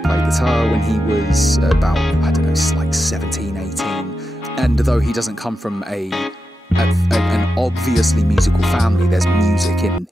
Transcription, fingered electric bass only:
X:1
M:4/4
L:1/8
Q:"Swing 16ths" 1/4=72
K:Fm
V:1 name="Fingered electric bass" clef=bass
E,,3 D,, E,, E,,3- | E,, z2 D,, z4 | F,,3 E,, F,, F,,3 |]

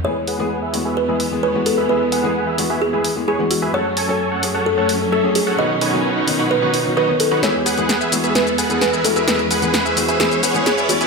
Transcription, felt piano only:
X:1
M:4/4
L:1/16
Q:1/4=130
K:E
V:1 name="Felt piano"
[E,G,B,G]3 [E,G,B,G] z2 [E,G,B,F]3 [E,G,B,G] z [E,G,B,G]2 [E,G,B,F]3 | [E,G,B,G]3 [E,G,B,G] z2 [E,G,B,F]3 [E,G,B,G] z [E,G,B,G]2 [E,G,B,F]3 | [F,A,CA]3 [F,A,CA] z2 [F,A,CG]3 [F,A,CA] z [F,A,CA]2 [F,A,CG]3 | [D,B,CF]3 [D,B,CF] z2 [D,B,CD]3 [D,B,CF] z [D,B,CF]2 [D,B,CD]3 |
[E,G,B,G]3 [E,G,B,G] z2 [E,G,B,F]2 [E,G,B,G]3 [E,G,B,G] z2 [E,G,B,F]2 | [E,G,B,G]3 [E,G,B,G] z2 [E,G,B,F]2 [E,G,B,G]3 [E,G,B,G] z2 [E,G,B,F]2 |]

